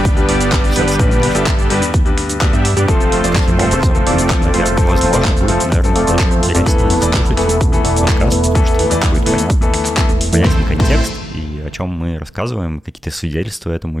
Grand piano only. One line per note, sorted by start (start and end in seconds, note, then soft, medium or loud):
0.16 0.49 G2 medium
0.16 0.49 G3 medium
0.16 0.49 B3 medium
0.16 0.50 D4 medium
0.16 0.50 B4 medium
0.52 0.63 G2 medium
0.52 0.63 G3 medium
0.52 0.63 B3 medium
0.52 0.63 D4 medium
0.52 0.63 B4 medium
0.99 1.32 G2 medium
0.99 1.32 G3 medium
0.99 1.32 B3 medium
0.99 1.32 D4 medium
0.99 1.32 B4 loud
1.34 1.52 G2 medium
1.34 1.52 G3 medium
1.34 1.52 B3 medium
1.34 1.52 D4 medium
1.34 1.52 E5 medium
1.70 1.87 G2 medium
1.70 1.87 G3 medium
1.70 1.87 B3 medium
1.70 1.88 D4 medium
1.70 1.88 B4 medium
2.05 2.38 G2 medium
2.05 2.38 G3 medium
2.05 2.38 B3 medium
2.05 2.38 D4 medium
2.05 2.39 B4 medium
2.41 2.52 G2 medium
2.41 2.52 G3 medium
2.41 2.52 B3 medium
2.41 2.52 D4 medium
2.41 2.52 B4 medium
2.88 3.21 F3 medium
2.88 3.21 A3 medium
2.88 3.21 C4 medium
2.88 3.21 A4 medium
3.23 3.41 F3 medium
3.23 3.41 A3 medium
3.23 3.41 C4 medium
3.23 3.41 D5 medium
3.59 3.76 F3 medium
3.59 3.76 A3 medium
3.59 3.76 C4 medium
3.59 3.77 A4 medium
3.94 4.27 F3 medium
3.94 4.27 A3 medium
3.94 4.27 C4 medium
3.94 4.28 A4 medium
4.30 4.41 F3 medium
4.30 4.41 A3 medium
4.30 4.41 C4 medium
4.30 4.41 A4 medium
4.77 5.10 F3 medium
4.77 5.10 A3 medium
4.77 5.10 C4 medium
4.77 5.10 A4 loud
5.13 5.30 F3 medium
5.13 5.30 A3 medium
5.13 5.30 C4 medium
5.13 5.30 D5 medium
5.48 5.65 F3 medium
5.48 5.65 A3 medium
5.48 5.66 C4 medium
5.48 5.66 A4 medium
5.83 6.16 F3 medium
5.83 6.16 A3 medium
5.83 6.17 C4 medium
5.83 6.17 A4 medium
6.19 6.30 F3 medium
6.19 6.30 A3 medium
6.19 6.30 C4 medium
6.19 6.30 A4 medium
6.66 6.99 E3 medium
6.66 6.99 A3 medium
6.66 6.99 B3 medium
6.66 6.99 A4 medium
7.01 7.19 E3 medium
7.01 7.19 A3 medium
7.01 7.19 B3 medium
7.01 7.19 D5 medium
7.37 7.54 E3 medium
7.37 7.54 A3 medium
7.37 7.54 B3 medium
7.37 7.55 A4 medium
7.72 8.05 E3 medium
7.72 8.05 A3 medium
7.72 8.05 B3 medium
7.72 8.06 A4 medium
8.07 8.18 E3 medium
8.07 8.19 A3 medium
8.07 8.19 B3 medium
8.07 8.19 A4 medium
8.55 8.88 E3 medium
8.55 8.88 A3 medium
8.55 8.88 B3 medium
8.55 8.88 A4 loud
8.90 9.08 E3 medium
8.90 9.08 A3 medium
8.90 9.08 B3 medium
8.90 9.08 D5 medium
9.26 9.43 E3 medium
9.26 9.43 A3 medium
9.26 9.43 B3 medium
9.26 9.44 A4 medium
9.61 9.94 E3 medium
9.61 9.94 A3 medium
9.61 9.94 B3 medium
9.61 9.95 A4 medium
9.97 10.08 E3 medium
9.97 10.08 A3 medium
9.97 10.08 B3 medium
9.97 10.08 A4 medium
10.43 10.57 A3 medium
10.43 10.57 C4 medium
10.43 10.58 E4 medium
10.43 10.59 C5 medium
10.78 10.96 A3 medium
10.78 10.97 C4 medium
10.78 10.98 E4 medium
10.78 10.98 C5 medium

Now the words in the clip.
э, подписаться на нас. И таким образом будет, наверное, возможно, будет, наверное, даже интереснее слушать подкаст, потому что будет понятно, понятен контекст и о чем мы рассказываем, какие-то свидетельства этому